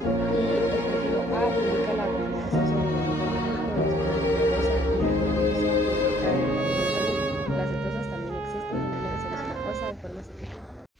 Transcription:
<<
  \new Staff \with { instrumentName = "Trumpet" } { \time 6/8 \key des \major \tempo 4. = 48 r2. | r2. | r4. des''4. | bes'4 aes'8 a'4 c''8 | }
  \new Staff \with { instrumentName = "String section" } { \time 6/8 \key des \major << { bes'4. bes'4 r8 | ges'4. bes'4. | c''2~ c''8 r8 | r2. | } \\ { <des' f'>4. <des' f'>4. | <bes ees'>4. <des' g'>4. | <ees' aes'>2~ <ees' aes'>8 r8 | r2. | } >> }
  \new Staff \with { instrumentName = "Grand piano" } { \time 6/8 \key des \major <bes des' f' des''>4. <bes des' f' c'' des''>4. | <bes ees' ges' ees''>4. <des' f' ges' g' ees''>4. | <ces' c' ees' aes' ees''>4. <c bes ees' aes' ees''>4. | <aes des' f' des''>4. <a ees' f' c''>4. | }
  \new Staff \with { instrumentName = "Grand piano" } { \clef bass \time 6/8 \key des \major <bes,, bes,>2. | <ees, ees>4. <ees, ees>4. | <aes,, aes,>2. | <des, des>4. <f,, f,>4. | }
  \new Staff \with { instrumentName = "Tonewheel organ" } { \time 6/8 \key des \major <f bes des' bes'>2. | <f ges bes ees' bes'>4. <f des' ees' g'>4. | <c ees aes bes aes'>2. | r2. | }
>>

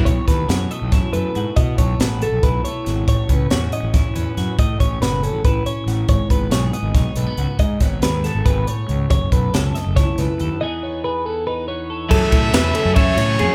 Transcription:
<<
  \new Staff \with { instrumentName = "Trumpet" } { \time 7/8 \key b \mixolydian \tempo 4 = 139 r2. r8 | r2. r8 | r2. r8 | r2. r8 |
r2. r8 | r2. r8 | r2. r8 | r2. r8 |
e''2 cis''4. | }
  \new Staff \with { instrumentName = "Clean electric guitar" } { \time 7/8 \key b \mixolydian cis''8 b'8 cis''8 dis''8 cis''8 b'4 | dis''8 cis''8 b'8 a'8 b'8 cis''4 | cis''8 b'8 cis''8 dis''8 cis''8 b'4 | dis''8 cis''8 b'8 a'8 b'8 cis''4 |
cis''8 b'8 cis''8 dis''8 cis''8 b'4 | dis''8 cis''8 b'8 a'8 b'8 cis''4 | cis''8 b'8 cis''8 dis''8 cis''8 b'4 | dis''8 cis''8 b'8 a'8 b'8 cis''4 |
a'4 b'8 a'8 e''8 cis''8 gis'8 | }
  \new Staff \with { instrumentName = "Clean electric guitar" } { \time 7/8 \key b \mixolydian << { r8 a8 fis'8 a8 e'8 a8 fis'8 | r8 a8 fis'8 a8 e'8 a8 fis'8 | r8 cis'8 fis'8 cis'8 e'8 cis'8 fis'8 | r8 cis'8 fis'8 cis'8 e'8 cis'8 fis'8 |
r8 b8 gis'8 b8 dis'8 a16 b16 fis'8 | r8 b8 gis'8 b2 | r8 a8 a'8 a8 e'8 a8 a'8 | <e b dis' gis'>8 b8 gis'8 b8 dis'8 b8 a'8 |
r2. r8 | } \\ { <b, e>2.~ <b, e>8 | b,2.~ b,8 | a,2.~ a,8 | a,2.~ a,8 |
gis,2.~ gis,8 | gis,2 b,8 a,8 gis,8 | fis,2.~ fis,8 | e,2.~ e,8 |
r2. r8 | } >> }
  \new Staff \with { instrumentName = "Overdriven electric guitar" } { \clef bass \time 7/8 \key b \mixolydian r2. r8 | r2. r8 | r2. r8 | r2. r8 |
r2. r8 | r2. r8 | r2. r8 | r2. r8 |
<fis, cis fis a cis'>8 <fis a cis'>8 <fis, cis fis a cis'>8 <fis a cis'>8 <cis fis a cis'>8 <fis a cis'>8 <fis, cis fis a cis'>8 | }
  \new Staff \with { instrumentName = "Fingered electric bass" } { \clef bass \time 7/8 \key b \mixolydian b,,16 r16 dis,8 fis,8 r16 b,,16 fis,16 r16 fis,16 r16 gis,16 r16 | b,8 b,,8 a,,8. b,,16 b,,8 r8 gis,,8 | a,,16 r16 cis,8 e,8 r16 a,,16 e,16 r16 e,16 r16 fis,16 r16 | a,8 a,,8 fis,,8. a,,16 a,,8 r8 a,,8 |
gis,,16 r16 gis,,8 b,,8 r16 gis,,16 b,,16 r16 b,,16 r16 cis,16 r16 | gis,8 gis,,8 dis,8. gis,,16 gis,,8 r8 cis,8 | fis,,16 r16 b,,8 cis,8 r16 fis,,16 cis,16 r16 cis,16 r16 dis,16 r16 | r2. r8 |
fis,16 r16 a,8 e,8 r16 fis,8. a,8 fis,16 r16 | }
  \new DrumStaff \with { instrumentName = "Drums" } \drummode { \time 7/8 <hh bd>8 <hh bd sn>8 <hh sn>8 hh8 <hh bd sn>8 hh8 hh8 | <hh bd>8 <hh bd>8 <hh sn>8 hh8 <hh bd>8 hh8 <hh sn>8 | <hh bd>8 <hh bd>8 <hh sn>8 hh8 <hh bd sn>8 hh8 <hh sn>8 | <hh bd>8 <hh bd>8 <hh sn>8 hh8 <hh bd>8 hh8 <hh sn>8 |
<hh bd>8 <hh bd>8 <hh sn>8 hh8 <hh bd sn>8 hh8 hh8 | <hh bd>8 <hh bd sn>8 <hh sn>8 <hh sn>8 <hh bd>8 hh8 hh8 | <hh bd>8 <hh bd>8 <hh sn>8 <hh sn>8 <hh bd sn>8 <hh sn>8 hh8 | r4 r4 r4. |
<cymc bd>8 <bd cymr>8 <cymr sn>8 cymr8 <bd cymr>8 <cymr sn>8 cymr8 | }
>>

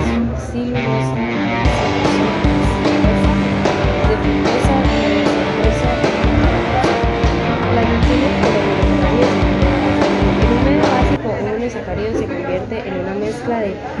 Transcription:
<<
  \new Staff \with { instrumentName = "Distorted electric guitar" } { \clef bass \time 4/4 \key g \minor \tempo 4 = 150 bes,16 r4. c16 c8. bes,8 g,16 bes,8 | <g, d g>8 <g, d g>8 <g, d g>8 <g, d g>8 <g, d g>8 <g, d g>8 <g, d g>8 <g, d g>8 | <g, d g>8 <g, d g>8 <g, d g>8 <g, d g>8 <g, d g>8 <g, d g>8 <g, d g>8 <g, d g>8 | <d a d'>8 <d a d'>8 <d a d'>8 <d a d'>8 <d a d'>8 <d a d'>8 <d a d'>8 <d a d'>8 |
<bes, f bes>8 <bes, f bes>8 <bes, f bes>8 <bes, f bes>8 <bes, f bes>8 <bes, f bes>8 <bes, f bes>8 <bes, f bes>8 | <g, d g>8 <g, d g>8 <g, d g>8 <g, d g>8 <g, d g>8 <g, d g>8 <g, d g>8 <g, d g>8 | <g, d g>8 <g, d g>8 <g, d g>8 <g, d g>8 <g, d g>8 <g, d g>8 <g, d g>8 <g, d g>8 | }
  \new DrumStaff \with { instrumentName = "Drums" } \drummode { \time 4/4 r4 r4 r4 r4 | <cymc bd>4 <hho sn>4 <hho bd>8 bd8 <hho sn>8 bd8 | <hho bd>4 <hho sn>8 bd8 <hho bd>8 bd8 <hho sn>8 bd8 | <cymc bd>4 <hho sn>4 <hho bd>8 bd8 <hho sn>8 bd8 |
<hho bd>4 <hho sn>8 bd8 <bd sn>8 tommh8 toml8 tomfh8 | <cymc hho bd>4 <hho sn>4 <hho bd>8 bd8 <hho sn>8 bd8 | <hho bd>4 <hho sn>8 bd8 <hho bd>8 bd8 <hho sn>8 bd8 | }
>>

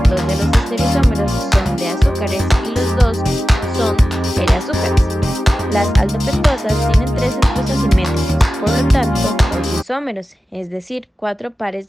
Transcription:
<<
  \new Staff \with { instrumentName = "Analog polysynth" } { \time 4/4 \key f \minor \tempo 4 = 122 <g bes des' f'>4. <g bes des' f'>4. <g bes des' f'>8 <aes c' ees' g'>8~ | <aes c' ees' g'>4. <aes c' ees' g'>4. <aes c' ees' g'>8 <aes c' ees' g'>8~ | <aes c' ees' g'>4. <aes c' ees' g'>4. <aes c' ees' g'>8 <aes bes ees' f'>8~ | <aes bes ees' f'>4. <aes bes ees' f'>4. <aes bes ees' f'>8 <g bes des' f'>8~ |
<g bes des' f'>4. <g bes des' f'>4. <g bes des' f'>8 <aes c' ees' g'>8 | }
  \new Staff \with { instrumentName = "Slap bass" } { \clef bass \time 4/4 \key f \minor ees,8 r16 ees,16 r8 ees,4 bes,,16 r8 des,16 r8 | f,8 r16 f,16 r8 f,4 f,,16 r8 f,8 r16 | f,8 r16 f,16 r8 f,4 f,,16 r8 f,8 r16 | des,8 r16 des,16 r8 des,4 aes,,16 r8 des,8 r16 |
ees,8 r16 ees,16 r8 ees,4 bes,,16 r8 ees,8 r16 | }
  \new DrumStaff \with { instrumentName = "Drums" } \drummode { \time 4/4 <hh bd>16 <hc hh>16 hho16 hh16 <hc hh bd>16 hh16 hho16 hh16 <hh bd>16 hh16 hho16 hh16 <hc hh bd>16 hh16 hho16 hh16 | <hh bd>16 hh16 hho16 hh16 <hc hh bd>16 hh16 hho16 hh16 <hh bd>16 hh16 hho16 hh16 <hc hh bd>16 hh16 hho16 hh16 | <hh bd>16 <hc hh>16 hho16 hh16 <hc hh bd>16 hh16 hho16 hh16 <hh bd>16 hh16 hho16 hh16 <hc hh bd>16 hh16 hho16 hh16 | <hh bd>16 hh16 hho16 hh16 <hc hh bd>16 hh16 hho16 hh16 <hh bd>16 hh16 hho16 hh16 <hc hh bd>16 hh16 hho16 hh16 |
<hh bd>16 <hc hh>16 hho16 hh16 <hc hh bd>16 hh16 hho16 hh16 <hh bd>16 hh16 hho16 hh16 <hc hh bd>16 hh16 hho16 hh16 | }
>>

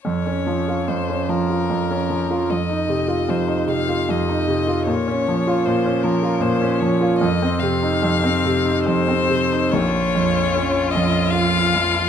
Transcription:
<<
  \new Staff \with { instrumentName = "Violin" } { \time 3/4 \key bes \minor \tempo 4 = 75 des''4 c''8 bes'4. | ees''4 c''8 f''8 ees''4 | des''4 c''8 bes'8 c''8 des''8 | ees''8 f''4. c''4 |
des''4. ees''8 f''4 | }
  \new Staff \with { instrumentName = "Violin" } { \time 3/4 \key bes \minor r2. | r2. | r2. | r2. |
f'2. | }
  \new Staff \with { instrumentName = "Cello" } { \clef bass \time 3/4 \key bes \minor r2. | r2. | r2. | r2. |
f2. | }
  \new Staff \with { instrumentName = "Grand piano" } { \clef bass \time 3/4 \key bes \minor f,16 des'16 f16 f'16 f,16 des'16 f16 f'16 f,16 des'16 f16 f'16 | f,16 ees'16 c16 f'16 f,16 ees'16 c16 f'16 f,16 ees'16 c16 f'16 | bes,16 des'16 f16 f'16 bes,16 des'16 f16 f'16 bes,16 des'16 f16 f'16 | f,16 c'16 c16 ees'16 f,16 c'16 c16 ees'16 f,16 c'16 c16 ees'16 |
bes,,8 f,8 des'8 f,8 f'8 f,8 | }
>>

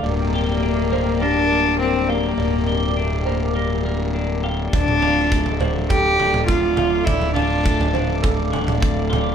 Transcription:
<<
  \new Staff \with { instrumentName = "Analog synth pad" } { \time 4/4 \key d \minor \tempo 4 = 102 << { <bes' g'' d'''>1~ | <bes' g'' d'''>1 | <a' f'' d'''>1~ | <a' f'' d'''>1 | } \\ { d''1~ | d''1~ | d''1~ | d''1 | } >> }
  \new Staff \with { instrumentName = "Felt piano" } { \time 4/4 \key d \minor d''4 r8 c''8 bes'4 r8 f''8 | d''4 r8 c''8 bes'4 r8 f''8 | d''4 r8 c''8 a'4 r8 f''8 | d''4 r8 c''8 a'4 r8 f''8 | }
  \new Staff \with { instrumentName = "Cello" } { \time 4/4 \key d \minor bes2 d'4 c'8 bes8~ | bes4 r2. | d'4. r8 g'4 f'4 | e'8 d'4. r2 | }
  \new Staff \with { instrumentName = "Clean electric guitar" } { \time 4/4 \key d \minor g,8 g'8 d'8 bes8 g8 bes8 d'8 g'8 | g,8 g'8 d'8 bes8 g8 bes8 d'8 g'8 | d,8 f'8 a8 d8 a,8 d8 a8 f'8 | d,8 f'8 a8 d8 a,8 d8 a8 f'8 | }
  \new Staff \with { instrumentName = "Fingered electric bass" } { \clef bass \time 4/4 \key d \minor d,,1 | d,,1 | d,,1 | d,,1 | }
  \new DrumStaff \with { instrumentName = "Drums" } \drummode { \time 4/4 r4 r4 r4 r4 | r4 r4 r4 r4 | <bd tomfh>16 toml16 tomfh8 bd16 tomfh16 tomfh8 <bd tomfh>8 tomfh16 <tomfh toml>16 bd8 <tomfh toml>8 | <bd tomfh>16 toml16 tomfh8 bd16 tomfh16 tomfh8 <bd tomfh>8 tomfh16 <tomfh toml>16 bd8 <tomfh toml>8 | }
>>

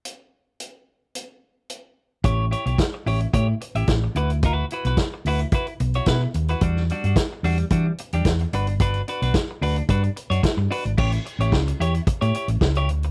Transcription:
<<
  \new Staff \with { instrumentName = "Clean electric guitar" } { \time 4/4 \key a \mixolydian \tempo 4 = 110 r1 | <e' g' cis''>16 r16 <e' g' cis''>16 <e' g' cis''>16 r8 <e' g' cis''>16 r16 <e' g' cis''>16 r8 <e' g' e''>16 r8 <e' fis' b'>16 r16 | <e' fis' b'>16 r16 <e' fis' b'>16 <e' fis' b'>16 r8 <e' fis' b'>16 r16 <e' fis' b'>16 r8 <e' fis' cis''>16 <e' fis' b'>16 r8 <e' fis' b'>16 | <g d' fis'>16 r16 <g d' fis'>16 <g d' fis'>16 r8 <g d' fis'>16 r16 <g d' fis'>16 r8 <g d' g'>16 r8 <d' fis' b'>16 r16 |
<d' fis' b'>16 r16 <d' fis' b'>16 <d' fis' b'>16 r8 <d' fis' b'>16 r16 <d' fis' b'>16 r8 <d' fis' cis''>16 r8 <d' fis' b'>16 r16 | <e' g' cis''>16 r8 <e' g' cis''>16 r8 <e' g' cis''>16 r8 <e' g' cis''>16 <e' g' cis''>16 r8 <e' g' cis''>16 r8 | }
  \new Staff \with { instrumentName = "Fingered electric bass" } { \clef bass \time 4/4 \key a \mixolydian r1 | a,,8. b,,16 r8 a,,8 a,8 r16 a,,16 a,,8 d,8~ | d,8. b,,16 r8 d,8 r8 b,,8 b,8 dis,8 | e,8. g,16 r8 e,8 e8 r16 e,16 e,8 g,,8~ |
g,,8. b,,16 r8 d,8 g,8 r16 fis,16 r16 g,16 r16 gis,,16 | a,,8 r16 a,,16 cis,8 e,8 r16 a,16 r16 a,,16 cis,8 d,8 | }
  \new DrumStaff \with { instrumentName = "Drums" } \drummode { \time 4/4 hh4 hh4 hh4 hh4 | <hh bd>8 hh16 hh16 <hh bd sn>8 hho16 hh16 <hh bd>8 hh16 hh16 <hh bd sn>8 hh16 hh16 | <hh bd>8 hh16 hh16 <hh bd sn>8 hho16 hh16 <hh bd>16 hh16 hh16 hh16 <hh bd sn>8 hh16 hh16 | <hh bd>16 sn16 hh16 hh16 <hh bd sn>8 hho16 hh16 <hh bd>8 hh16 hh16 <hh bd sn>16 hh16 hh16 hh16 |
<hh bd>16 hh16 hh16 hh16 <hh bd sn>8 hho16 hh16 <hh bd>16 hh16 hh16 hh16 <hh bd sn>8 hho16 hh16 | <cymc bd>16 hh16 hh16 hh16 <bd sn>16 hh16 hh16 hh16 <hh bd>16 hh16 hh16 hh16 <bd sn>16 hh16 hh16 hh16 | }
>>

